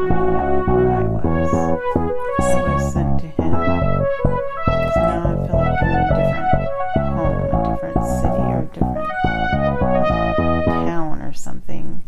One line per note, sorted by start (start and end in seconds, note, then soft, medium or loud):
0.00 1.00 F#4 medium
0.10 0.38 A1 medium
0.38 0.59 C#2 medium
0.67 0.95 B1 medium
0.95 1.16 A1 medium
1.24 1.44 E2 loud
1.24 1.73 C#5 medium
1.53 1.73 E2 loud
1.72 1.91 B4 medium
1.90 2.10 G#4 medium
1.95 2.05 E2 loud
2.09 2.29 B4 medium
2.28 2.82 C#5 medium
2.38 2.59 B1 medium
2.67 2.87 C#2 medium
2.96 3.16 C#2 medium
3.38 3.49 E2 medium
3.52 3.63 E2 loud
3.52 3.97 E5 loud
3.67 3.77 F2 medium
3.81 4.02 F#1 loud
4.00 4.19 C#5 loud
4.19 4.39 B4 medium
4.24 4.34 F#1 loud
4.38 4.56 C#5 medium
4.57 5.10 E5 loud
4.67 4.87 E1 medium
4.95 5.16 A1 medium
5.24 5.45 F#1 medium
5.52 5.73 E1 medium
5.52 5.67 E5 loud
5.66 5.79 F#5 loud
5.80 6.02 F1 medium
5.80 5.94 A5 loud
5.94 6.09 F#5 loud
6.08 6.30 F#1 loud
6.08 6.22 E5 loud
6.23 6.38 E5 loud
6.37 6.52 F#5 loud
6.51 6.63 F#1 medium
6.51 6.66 E5 loud
6.65 6.81 C#5 medium
6.80 6.95 F#5 medium
6.94 7.16 C#2 loud
6.94 7.08 E5 medium
7.08 8.48 C#5 medium
7.24 7.44 F#1 medium
7.53 7.73 A1 medium
7.95 8.06 A1 medium
8.10 8.20 B1 loud
8.24 8.34 A#1 medium
8.38 8.59 B1 loud
8.81 8.91 B1 medium
8.95 9.10 D#5 loud
9.09 9.37 F#5 loud
9.24 9.44 A1 medium
9.38 9.53 F#5 loud
9.52 9.73 C#2 medium
9.52 9.67 D#5 loud
9.66 9.81 B4 medium
9.81 10.01 B1 medium
9.81 9.95 C#5 medium
9.95 10.77 D#5 medium
10.09 10.30 A1 medium
10.38 10.59 E2 loud
10.67 10.87 E2 loud